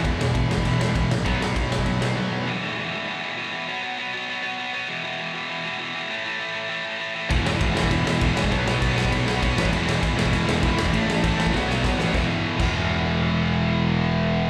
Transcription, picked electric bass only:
\new Staff \with { instrumentName = "Picked electric bass" } { \clef bass \time 4/4 \key b \mixolydian \tempo 4 = 199 e,,8 e,,8 e,,8 e,,8 e,,8 e,,8 e,,8 ais,,8 | b,,8 b,,8 b,,8 b,,8 b,,8 b,,8 r4 | r1 | r1 |
r1 | r1 | e,,4 gis,,8 e,,8 e,,8 e,,8 e,,8 e,,8 | b,,8 b,,8 b,,8 b,,8 b,,8 b,,8 b,,8 a,,8 |
e,,4 gis,,8 e,,8 e,,8 e,,8 e,,8 e,,8 | a,,8 a,,8 a,,8 a,,8 b,,8 b,,8 b,,8 a,,8 | e,,8 r4 e,,2~ e,,8~ | e,,1 | }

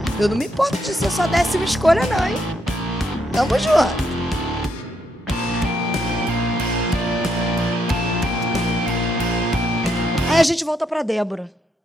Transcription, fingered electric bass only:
\new Staff \with { instrumentName = "Fingered electric bass" } { \clef bass \time 4/4 \key bes \lydian \tempo 4 = 92 d,,16 d,,16 r4 a,,8 d,,8 d,,16 d,,16 d,,16 ees,,16 a,,16 r16 | bes,,8 g,,16 d,,16 d,,16 c,16 ees,,8 f,,8 d,,8 r4 | bes,,4 bes,,8 bes,,8 bes,,8 bes,,8 bes,,4 | bes,,4 bes,,8 bes,,8 bes,,8 bes,,8 bes,,8 f,,8 | }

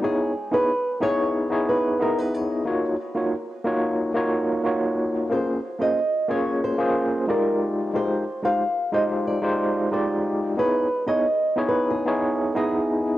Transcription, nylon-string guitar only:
\new Staff \with { instrumentName = "Nylon-string guitar" } { \time 4/4 \key des \major \tempo 4 = 91 aes'8. ces''8. des''4 ces''8 bes'16 ces''16 des''8~ | des''4. r2 r8 | c''8. ees''8. des''8 c''4 bes'8 r8 | c''8. f''8. ees''8 d''4 c''8 r8 |
ces''8. ees''16~ \tuplet 3/2 { ees''8. r16 ces''8 } aes'4 aes'4 | }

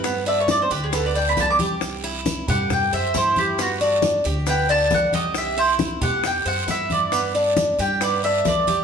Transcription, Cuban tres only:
\new Staff \with { instrumentName = "Cuban tres" } { \time 4/4 \key g \major \tempo 4 = 136 b8 d'4 g'8 b8 d'4 g'8~ | g'8 e'4 g'4 c''8 e'4 | b8 d'4 g'8 b8 d'4 g'8~ | g'8 e'4 g'4 c''8 e'4 |
b8 d'4 g'8 b8 d'4 g'8 | }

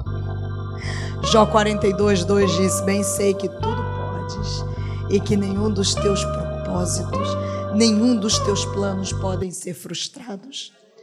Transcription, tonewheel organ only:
\new Staff \with { instrumentName = "Tonewheel organ" } { \time 12/8 \key g \dorian \tempo 4. = 51 <a b f' g'>1. | <a b f' g'>1. | }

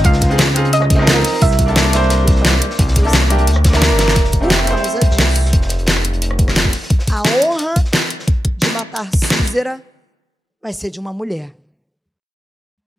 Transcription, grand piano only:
\new Staff \with { instrumentName = "Grand piano" } { \time 4/4 \key f \major \tempo 4 = 175 <c' ees' f' c''>8. <c' ees' f' aes'>16 r8 <c' ees' f' aes'>8 r8. <c' ees' f' bes'>4~ <c' ees' f' bes'>16 | r8. <bes d' e' a'>8. <bes d' e' c''>2~ <bes d' e' c''>8~ | <bes d' e' c''>8. <bes d' e' a'>16 r8 <bes d' e' g'>8 r8. <bes d' e' bes'>4~ <bes d' e' bes'>16 | r8. <a c' e' g'>8. <a c' e' c''>2~ <a c' e' c''>8~ |
<a c' e' c''>8 r2. r8 | r1 | r1 | r1 |
r1 | }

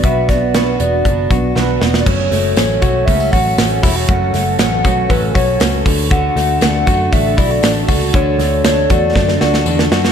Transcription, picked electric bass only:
\new Staff \with { instrumentName = "Picked electric bass" } { \clef bass \time 4/4 \key fis \phrygian \tempo 4 = 118 b,,4. e,,8 fis,,8 b,,8 b,,8 e,,8 | fis,,8 fis,,8 a,,8 b,,8 cis,8 a,,8 a,,8 e,,8 | fis,,8 fis,,8 a,,8 b,,8 a,,8 b,,8 cis,8 d,8~ | d,8 d,8 d,8 fis,8 a,,8 b,,8 a,,8 cis,8 |
d,8 d,8 d,8 e,8 fis,8 d,8 e,8 fis,8 | }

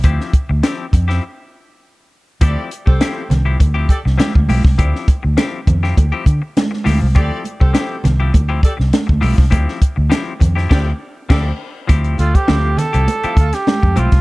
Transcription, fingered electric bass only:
\new Staff \with { instrumentName = "Fingered electric bass" } { \clef bass \time 4/4 \key d \minor \tempo 4 = 101 d,16 r8 d,16 r8 f,8 r2 | d,16 r8 c,16 r8 c,8 d,8 r16 c,16 r16 d,16 b,,16 c,16 | d,16 r8 d,16 r8 f,8 d,16 r16 d16 r8. d,16 c,16 | d,16 r8 c,16 r8 c,8 d,8 r16 c,16 r16 d,16 b,,16 c,16 |
d,16 r8 d,16 r8 f,8 d,8 r8 d,8 r8 | d,8 d,16 r16 d,8 r16 c,16 r8 d,16 r8 f,16 b,,16 c,16 | }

